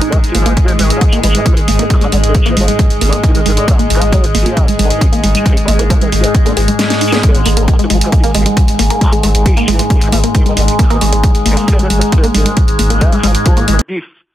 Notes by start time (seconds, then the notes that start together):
Already playing: G#2 G#3 G#4 D#5 D#6
0.01 D#4, closed hi-hat
0.12 G#3, kick, closed hi-hat
0.24 G#1, closed hi-hat
0.35 G#1 A#3, open hi-hat
0.46 G#1 A#3, closed hi-hat
0.57 G#3, kick, closed hi-hat
0.68 G#1 G#3, closed hi-hat
0.79 G#1 G#3, open hi-hat
0.90 closed hi-hat
1.01 A#3, kick, closed hi-hat
1.12 G#1 A#3, closed hi-hat
1.23 G#1 G#3, open hi-hat
1.35 G#3, closed hi-hat
1.46 G#3, kick, closed hi-hat
1.57 G#1, closed hi-hat
1.68 G#1 A#3, open hi-hat
1.79 A#3, closed hi-hat
1.90 G#3, kick, closed hi-hat
2.01 G#1 G#3, closed hi-hat
2.12 G#1 G#3, open hi-hat
2.24 G#1, closed hi-hat
2.35 A#3, kick, closed hi-hat
2.46 G#1 A#3, closed hi-hat
2.57 G#1 G#3, open hi-hat
2.68 G#3, closed hi-hat
2.79 G#3, kick, closed hi-hat
2.90 G#1, closed hi-hat
3.01 G#1 A#3, open hi-hat
3.13 A#3, closed hi-hat
3.23 G#3, kick, closed hi-hat
3.35 G#1 G#3, closed hi-hat
3.46 G#1 G#3, open hi-hat
3.57 closed hi-hat
3.68 A#3, kick, closed hi-hat
3.79 G#1 A#3, closed hi-hat
3.90 G#1 G#3, open hi-hat
4.01 G#1 G#3, closed hi-hat
4.12 G#3, kick, closed hi-hat
4.24 G#1, closed hi-hat
4.34 G#1 A#3, open hi-hat
4.46 A#3, closed hi-hat
4.57 G#3, kick, closed hi-hat
4.68 G#1 G#3, closed hi-hat
4.79 G#1 G#3, open hi-hat
4.90 closed hi-hat
5.01 A#3, kick, closed hi-hat
5.12 G#1 A#3, closed hi-hat
5.23 G#1 G#3, open hi-hat
5.35 G#3, closed hi-hat
5.46 G#3, kick, closed hi-hat
5.57 G#1, closed hi-hat
5.68 G#1 A#3, open hi-hat
5.79 G#1 A#3, closed hi-hat
5.90 G#3, kick, closed hi-hat
6.01 G#1 G#3, closed hi-hat
6.12 G#1 G#3, open hi-hat
6.24 closed hi-hat
6.35 A#3, kick, closed hi-hat
6.46 G#1 A#3, closed hi-hat
6.57 G#1 G#4, open hi-hat
6.68 G#3, closed hi-hat
6.79 G#3, snare, closed hi-hat
6.90 snare, closed hi-hat
7.01 D#4, open hi-hat
7.12 B3, snare, closed hi-hat
7.23 G#2 G#3, kick, closed hi-hat
7.35 G#1, closed hi-hat
7.46 G#1 A#3, open hi-hat
7.57 G#1 A#3, closed hi-hat
7.68 G#3, kick, closed hi-hat
7.79 G#1 G#3, closed hi-hat
7.90 G#1 G#3, open hi-hat
8.01 closed hi-hat
8.12 A#3, kick, closed hi-hat
8.23 G#1 A#3, closed hi-hat
8.35 G#1 G#3, open hi-hat
8.46 G#3, closed hi-hat
8.57 G#3, kick, closed hi-hat
8.68 G#1, closed hi-hat
8.79 G#1 A#3, open hi-hat
8.90 A#3, closed hi-hat
9.01 G#3, kick, closed hi-hat
9.12 G#1 G#3, closed hi-hat
9.23 G#1 G#3, open hi-hat
9.35 G#1, closed hi-hat
9.46 A#3, kick, closed hi-hat
9.57 G#1 A#3, closed hi-hat
9.68 G#1 G#3, open hi-hat
9.79 G#3, closed hi-hat
9.90 G#3, kick, closed hi-hat
10.01 G#1, closed hi-hat
10.12 G#1 A#3, open hi-hat
10.24 A#3, closed hi-hat
10.35 G#3, kick, closed hi-hat
10.46 G#1 G#3, closed hi-hat
10.57 G#1 G#3, open hi-hat
10.68 closed hi-hat
10.79 A#3, kick, closed hi-hat
10.90 G#1 A#3, closed hi-hat
11.01 G#1 G#3, open hi-hat
11.12 G#1 G#3, closed hi-hat
11.23 G#3, kick, closed hi-hat
11.35 G#1, closed hi-hat
11.46 G#1 A#3, open hi-hat
11.57 A#3, closed hi-hat
11.68 G#3, kick, closed hi-hat
11.79 G#1 G#3, closed hi-hat
11.90 G#1 G#3, open hi-hat
12.01 closed hi-hat
12.12 A#3, kick, closed hi-hat
12.24 G#1 A#3, closed hi-hat
12.35 G#1 G#3, open hi-hat
12.46 G#3, closed hi-hat
12.57 G#3, kick, closed hi-hat
12.68 G#1, closed hi-hat
12.79 G#1 A#3, open hi-hat
12.90 G#1 A#3, closed hi-hat
13.01 G#3, kick, closed hi-hat
13.12 G#1 G#3, closed hi-hat
13.23 G#1 G#3, open hi-hat
13.35 closed hi-hat
13.46 A#3, kick, closed hi-hat
13.57 G#1 A#3, closed hi-hat
13.68 G#1 G#3, open hi-hat